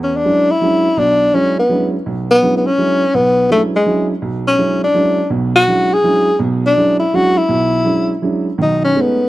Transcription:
0.00 0.20 E2 medium
0.04 0.18 C#4 medium
0.17 0.53 D4 medium
0.25 0.49 F#3 soft
0.25 0.49 G#3 soft
0.25 0.49 C#4 soft
0.25 0.49 D4 soft
0.25 0.49 E4 medium
0.51 1.00 E4 medium
0.61 0.85 F#3 medium
0.61 0.85 G#3 soft
0.61 0.86 C#4 soft
0.61 0.86 D4 soft
0.61 0.86 E4 medium
0.97 1.28 B1 medium
0.97 1.28 B2 medium
0.97 1.36 D4 loud
1.34 1.58 F#3 medium
1.34 1.58 G#3 soft
1.34 1.58 C#4 soft
1.34 1.57 C#4 medium
1.34 1.58 D4 soft
1.34 1.58 E4 medium
1.59 1.91 B3 medium
1.69 1.93 F#3 soft
1.69 1.93 G#3 soft
1.69 1.93 C#4 soft
1.69 1.93 D4 soft
1.69 1.94 E4 medium
2.06 2.37 B1 medium
2.31 2.55 B3 loud
2.42 2.66 F#3 medium
2.42 2.66 G#3 soft
2.42 2.66 C#4 soft
2.42 2.66 D4 soft
2.42 2.66 E4 medium
2.57 2.68 B3 medium
2.66 3.17 C#4 loud
2.78 3.02 F#3 soft
2.78 3.02 G#3 soft
2.78 3.02 C#4 soft
2.78 3.02 D4 soft
2.78 3.03 E4 medium
3.14 3.45 B1 medium
3.14 3.50 B3 loud
3.50 3.74 F#3 soft
3.50 3.74 G#3 soft
3.50 3.62 A3 medium
3.50 3.74 C#4 soft
3.50 3.75 D4 soft
3.50 3.74 E4 medium
3.76 4.08 G#3 medium
3.86 4.10 F#3 medium
3.86 4.10 G#3 soft
3.86 4.10 C#4 soft
3.86 4.11 D4 soft
3.86 4.11 E4 medium
4.22 4.53 B1 medium
4.48 4.80 C#4 medium
4.58 4.83 F#3 medium
4.58 4.83 G#3 soft
4.58 4.83 C#4 soft
4.58 4.83 D4 soft
4.58 4.83 E4 medium
4.84 5.29 D4 medium
4.94 5.19 F#3 medium
4.94 5.19 G#3 soft
4.94 5.19 C#4 soft
4.94 5.19 D4 soft
4.94 5.19 E4 medium
5.30 5.62 B1 medium
5.30 5.62 B2 medium
5.56 5.95 F#4 loud
5.68 5.92 F#3 medium
5.68 5.92 G#3 soft
5.68 5.92 C#4 soft
5.68 5.92 D4 soft
5.68 5.92 E4 medium
5.93 6.41 G#4 loud
6.04 6.28 F#3 medium
6.04 6.28 G#3 soft
6.04 6.28 C#4 soft
6.04 6.28 D4 soft
6.04 6.28 E4 medium
6.39 6.71 B1 medium
6.39 6.71 B2 medium
6.67 6.99 D4 medium
6.77 7.01 F#3 medium
6.77 7.01 G#3 soft
6.77 7.01 C#4 soft
6.77 7.01 D4 soft
6.77 7.01 E4 medium
7.00 7.17 E4 medium
7.13 7.37 F#3 medium
7.13 7.37 G#3 soft
7.13 7.37 C#4 soft
7.13 7.38 D4 medium
7.13 7.37 E4 medium
7.13 7.39 F#4 medium
7.38 8.23 E4 medium
7.49 7.80 B1 medium
7.49 7.80 B2 medium
7.84 8.09 F#3 soft
7.84 8.09 G#3 soft
7.84 8.10 C#4 soft
7.84 8.09 D4 soft
7.84 8.10 E4 medium
8.22 8.46 F#3 medium
8.22 8.46 G#3 soft
8.22 8.47 C#4 soft
8.22 8.47 D4 medium
8.22 8.46 E4 medium
8.58 8.89 B1 medium
8.58 8.90 D#3 medium
8.63 8.82 D#4 medium
8.85 9.03 C#4 medium
8.95 9.19 G#3 soft
8.95 9.19 A3 soft
8.95 9.19 B3 soft
8.95 9.20 C#4 soft
8.95 9.20 D#4 medium
9.01 9.28 B3 medium

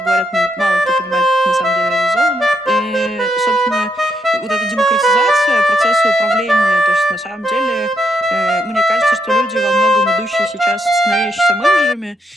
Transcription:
0.06 0.18 F5 medium
0.34 0.45 E5 medium
0.59 0.84 D5 medium
0.86 0.98 C5 medium
1.11 1.60 C5 medium
1.64 1.88 E5 medium
1.90 2.14 E5 medium
2.16 2.28 F5 medium
2.41 2.53 D5 medium
2.67 2.78 C5 medium
2.94 3.05 C5 medium
3.19 3.67 B4 medium
3.71 3.83 D#5 medium
3.98 4.10 D#5 medium
4.25 4.36 E5 medium
4.49 4.74 D#5 medium
4.78 5.01 C#5 medium
5.03 5.29 B4 medium
5.28 5.82 D5 medium
5.81 6.32 E5 medium
6.30 6.40 E5 medium
6.30 6.34 F5 medium
6.49 7.11 D5 medium
7.44 7.92 C5 medium
7.97 8.20 E5 medium
8.22 8.49 E5 medium
8.48 8.60 F5 medium
8.75 9.02 E5 medium
9.02 9.13 D5 medium
9.29 9.40 C5 medium
9.55 10.03 C5 medium
10.06 10.18 E5 medium
10.33 10.45 E5 medium
10.60 10.71 F5 medium
10.86 11.13 F5 medium
11.12 11.24 G5 medium
11.39 11.50 F5 medium
11.64 11.94 D5 medium

